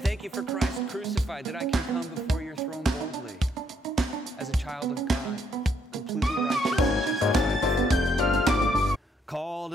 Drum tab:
CC |----------------|----------------|----------------|x---------------|
HH |x-xx-xxxx-xx--xx|x-xx-xxxxxxx-xxx|xxxx--xxx-xx----|--xx-xxxxxxx-xox|
CP |----x-------x---|----x-------x---|----x-----------|----x-------x---|
SD |----o-------o---|----o-------o---|----o-------o-oo|----o-------o---|
BD |o---o---o---o---|o---o---o---o---|o---o---o---o---|o---o---o---o---|